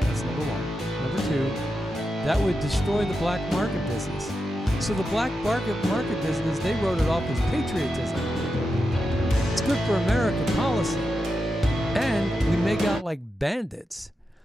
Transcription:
0.01 0.31 A1 medium
0.01 0.38 A2 medium
0.01 0.38 E3 medium
0.01 0.38 A3 loud
0.01 kick loud
0.01 closed hi-hat medium
0.39 0.70 A1 medium
0.39 0.77 A2 medium
0.39 0.77 E3 medium
0.39 0.77 A3 medium
0.39 2.35 A4 medium
0.39 closed hi-hat medium
0.78 1.09 A1 medium
0.78 1.15 A2 medium
0.78 1.16 E3 medium
0.78 1.15 A3 medium
0.78 1.55 C#4 medium
0.78 1.18 B4 loud
0.78 closed hi-hat medium
1.16 1.48 A1 medium
1.16 1.53 A2 medium
1.16 1.54 E3 medium
1.16 1.54 A3 medium
1.16 1.94 A3 medium
1.16 1.95 C#5 loud
1.16 snare loud
1.16 closed hi-hat medium
1.54 1.86 A1 medium
1.54 1.91 A2 medium
1.54 1.92 E3 medium
1.54 1.93 A3 medium
1.54 2.35 C#4 medium
1.54 closed hi-hat medium
1.93 2.31 A2 medium
1.93 2.25 A2 medium
1.93 2.32 E3 medium
1.93 2.32 A3 medium
1.93 2.35 A3 medium
1.93 closed hi-hat medium
1.99 2.73 E5 medium
2.32 2.64 G1 medium
2.32 2.71 G2 medium
2.32 4.28 G2 medium
2.32 2.72 D3 loud
2.32 2.71 G3 loud
2.32 kick loud
2.32 closed hi-hat medium
2.72 3.03 G1 medium
2.72 3.09 G2 medium
2.72 3.10 D3 medium
2.72 3.10 G3 medium
2.72 4.67 G4 medium
2.72 kick medium
2.72 closed hi-hat medium
2.77 3.13 F#5 loud
3.10 3.41 G1 medium
3.10 3.47 G2 medium
3.10 3.48 D3 medium
3.10 3.48 G3 medium
3.10 3.87 D4 medium
3.10 closed hi-hat medium
3.15 3.52 E5 medium
3.49 3.80 G1 loud
3.49 3.87 G2 medium
3.49 3.87 D3 medium
3.49 3.88 G3 medium
3.49 4.26 B3 medium
3.49 snare loud
3.49 closed hi-hat medium
3.54 3.90 D5 loud
3.88 4.19 G1 medium
3.88 4.26 G2 medium
3.88 4.27 D3 medium
3.88 4.26 G3 loud
3.88 4.67 D4 medium
3.88 closed hi-hat medium
4.27 4.65 G2 medium
4.27 4.58 G2 medium
4.27 4.65 D3 medium
4.27 4.65 G3 medium
4.27 4.67 B3 medium
4.27 closed hi-hat medium
4.65 4.96 A1 medium
4.65 5.04 A2 loud
4.65 6.61 A2 medium
4.65 5.06 E3 loud
4.65 5.05 A3 loud
4.65 kick loud
4.65 closed hi-hat medium
5.05 5.36 A1 medium
5.05 5.44 A2 medium
5.05 5.45 E3 medium
5.05 5.45 A3 loud
5.05 7.37 E4 medium
5.05 closed hi-hat medium
5.44 5.75 A1 medium
5.44 5.82 A2 medium
5.44 5.84 E3 medium
5.44 5.84 A3 medium
5.44 6.20 C#4 medium
5.44 5.84 B4 loud
5.44 closed hi-hat medium
5.82 6.12 A1 medium
5.82 6.21 A2 medium
5.82 6.23 E3 medium
5.82 6.59 A3 medium
5.82 6.22 A3 medium
5.82 snare loud
5.82 closed hi-hat medium
5.88 6.61 C#5 loud
6.21 6.52 A1 medium
6.21 6.60 A2 medium
6.21 6.61 E3 medium
6.21 6.60 A3 medium
6.21 7.00 C#4 medium
6.21 closed hi-hat medium
6.60 6.90 F#1 medium
6.60 6.98 A2 medium
6.60 7.00 E3 medium
6.60 7.00 A3 medium
6.60 6.98 A3 loud
6.60 closed hi-hat medium
6.65 7.38 E5 medium
6.99 7.28 E1 loud
6.99 8.93 E2 medium
6.99 7.36 E2 medium
6.99 7.37 B2 loud
6.99 7.37 E3 loud
6.99 kick loud
6.99 closed hi-hat medium
7.37 7.67 E1 medium
7.37 7.75 E2 medium
7.37 7.75 B2 medium
7.37 7.76 E3 medium
7.37 9.32 E4 medium
7.37 7.77 F#5 medium
7.37 kick medium
7.37 closed hi-hat medium
7.76 8.05 E1 medium
7.76 8.14 E2 medium
7.76 8.14 B2 medium
7.76 8.15 E3 medium
7.76 8.53 B3 medium
7.76 8.16 E5 medium
7.76 closed hi-hat medium
8.15 8.45 E1 loud
8.15 8.53 E2 medium
8.15 8.53 B2 medium
8.15 8.54 E3 medium
8.15 8.92 G#3 medium
8.15 8.54 B4 loud
8.15 snare medium
8.35 snare medium
8.53 8.83 E1 medium
8.53 8.92 E2 medium
8.53 8.92 B2 medium
8.53 8.93 E3 medium
8.53 9.32 B3 medium
8.53 high tom medium
8.73 mid tom medium
8.92 9.22 G#1 medium
8.92 9.30 E2 medium
8.92 9.30 B2 medium
8.92 9.30 E3 loud
8.92 9.32 G#3 medium
8.92 9.68 C#5 medium
8.92 mid tom medium
9.12 floor tom medium
9.30 9.64 A1 loud
9.30 11.61 A2 loud
9.30 11.64 E3 loud
9.30 11.65 A3 loud
9.30 kick loud
9.30 crash loud
9.69 10.02 A1 medium
9.69 ride medium
9.74 10.10 E5 medium
10.08 10.41 A1 medium
10.08 10.46 D5 medium
10.08 kick medium
10.08 ride medium
10.47 10.80 A1 medium
10.47 10.88 C#5 medium
10.47 snare loud
10.47 ride loud
10.86 11.50 A1 medium
10.86 11.24 C#5 medium
10.86 ride medium
11.25 11.66 D5 medium
11.25 ride medium
11.63 11.95 A1 loud
11.63 13.02 A2 medium
11.63 13.02 E3 loud
11.63 13.02 A3 loud
11.63 12.80 E5 loud
11.63 kick loud
11.63 ride loud
12.01 12.34 A1 medium
12.01 ride medium
12.40 12.73 A1 medium
12.40 kick medium
12.40 ride medium
12.79 13.02 A1 loud
12.79 13.02 C#5 medium
12.79 snare loud
12.79 ride loud

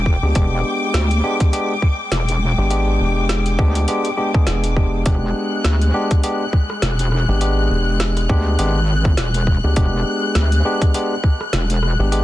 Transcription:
0.00 0.20 E1 loud
0.00 12.24 G#3 medium
0.00 5.02 G5 medium
0.00 5.06 D6 medium
0.06 kick medium
0.23 0.33 D2 medium
0.23 0.33 G#3 medium
0.23 0.33 B3 medium
0.23 0.33 D4 medium
0.23 0.33 G4 medium
0.35 0.63 E1 medium
0.35 1.21 G#3 medium
0.35 1.21 B3 medium
0.35 1.21 D4 medium
0.35 1.21 G4 medium
0.35 kick loud
0.35 closed hi-hat medium
0.94 1.21 D2 loud
0.94 snare loud
0.94 closed hi-hat medium
1.11 closed hi-hat soft
1.24 1.50 G#3 loud
1.24 1.50 B3 medium
1.24 1.50 D4 medium
1.24 1.50 G4 loud
1.40 kick loud
1.40 closed hi-hat medium
1.53 1.73 G#3 medium
1.53 1.73 B3 medium
1.53 1.73 D4 medium
1.53 1.73 G4 loud
1.53 closed hi-hat medium
1.82 kick medium
2.12 2.55 E1 medium
2.12 snare loud
2.12 closed hi-hat medium
2.29 closed hi-hat medium
2.58 2.98 G#1 medium
2.58 2.68 G#3 medium
2.58 2.68 B3 medium
2.58 2.68 D4 medium
2.58 2.68 G4 medium
2.70 3.56 G#3 medium
2.70 3.56 B3 medium
2.70 3.56 D4 medium
2.70 3.56 G4 medium
2.70 closed hi-hat medium
3.00 3.57 E1 loud
3.29 snare loud
3.29 closed hi-hat medium
3.46 closed hi-hat soft
3.59 3.86 D2 loud
3.59 3.85 G#3 loud
3.59 3.85 B3 medium
3.59 3.85 D4 medium
3.59 3.85 G4 loud
3.59 kick loud
3.75 closed hi-hat medium
3.88 4.08 G#3 medium
3.88 4.08 B3 medium
3.88 4.08 D4 medium
3.88 4.08 G4 loud
3.88 closed hi-hat medium
4.05 closed hi-hat soft
4.17 4.31 G#3 medium
4.17 4.31 B3 medium
4.17 4.31 D4 medium
4.17 4.31 G4 loud
4.34 4.74 G#3 medium
4.34 4.74 B3 medium
4.34 4.74 D4 medium
4.34 4.74 G#4 medium
4.34 kick loud
4.47 5.04 E1 medium
4.47 snare loud
4.47 closed hi-hat medium
4.64 closed hi-hat soft
4.76 5.03 G#3 medium
4.76 5.03 B3 medium
4.76 5.03 D4 medium
4.76 5.03 G4 medium
4.76 kick medium
5.06 5.33 E1 medium
5.06 5.91 G#3 medium
5.06 5.91 B3 medium
5.06 5.91 D4 medium
5.06 5.91 G4 medium
5.06 12.24 F#6 medium
5.06 kick loud
5.06 closed hi-hat medium
5.65 5.92 D2 medium
5.65 snare loud
5.65 closed hi-hat medium
5.82 closed hi-hat soft
5.94 6.21 G#3 loud
5.94 6.21 B3 medium
5.94 6.21 D4 medium
5.94 6.21 G4 loud
6.11 kick loud
6.11 closed hi-hat soft
6.23 6.44 G#3 medium
6.23 6.44 B3 medium
6.23 6.44 D4 medium
6.23 6.44 G4 loud
6.23 closed hi-hat medium
6.53 kick medium
6.70 cross-stick soft
6.82 7.26 E1 loud
6.82 snare loud
6.82 closed hi-hat medium
6.99 closed hi-hat medium
7.12 cross-stick medium
7.28 7.69 G#1 medium
7.28 7.39 G#3 medium
7.28 7.39 B3 medium
7.28 7.39 D4 medium
7.28 7.39 G4 medium
7.41 8.27 G#3 medium
7.41 8.27 B3 medium
7.41 8.27 D4 medium
7.41 8.27 G4 medium
7.41 closed hi-hat medium
7.70 8.27 E1 loud
8.00 snare loud
8.00 closed hi-hat medium
8.17 cross-stick soft
8.17 closed hi-hat soft
8.29 8.57 D2 medium
8.29 8.56 G#3 loud
8.29 8.56 B3 medium
8.29 8.56 D4 medium
8.29 8.56 G4 loud
8.29 kick loud
8.59 9.16 G#1 medium
8.59 8.79 G#3 medium
8.59 8.79 B3 medium
8.59 8.79 D4 medium
8.59 8.79 G4 loud
8.59 closed hi-hat medium
9.05 kick loud
9.17 9.61 E1 loud
9.17 snare loud
9.17 closed hi-hat medium
9.34 closed hi-hat soft
9.47 kick medium
9.64 9.75 D2 loud
9.64 9.74 G#3 medium
9.64 9.74 B3 medium
9.64 9.74 D4 medium
9.64 9.74 G4 medium
9.76 10.04 E1 medium
9.76 10.62 G#3 medium
9.76 10.62 B3 medium
9.76 10.62 D4 medium
9.76 10.62 G4 medium
9.76 kick loud
9.76 closed hi-hat medium
10.35 10.63 D2 loud
10.35 snare loud
10.35 closed hi-hat medium
10.52 closed hi-hat soft
10.65 10.91 G#3 medium
10.65 10.91 B3 medium
10.65 10.91 D4 medium
10.65 10.91 G4 loud
10.82 kick loud
10.82 closed hi-hat medium
10.94 11.14 G#3 medium
10.94 11.14 B3 medium
10.94 11.14 D4 medium
10.94 11.14 G4 loud
10.94 closed hi-hat medium
11.24 kick medium
11.41 cross-stick medium
11.53 11.97 E1 medium
11.53 snare loud
11.53 closed hi-hat medium
11.70 closed hi-hat medium
11.83 cross-stick medium
11.99 12.24 G#1 loud
11.99 12.09 G#3 medium
11.99 12.09 B3 medium
11.99 12.09 D4 medium
11.99 12.09 G4 medium
12.12 12.24 G#3 medium
12.12 12.24 B3 medium
12.12 12.24 D4 medium
12.12 12.24 G4 medium
12.12 closed hi-hat medium

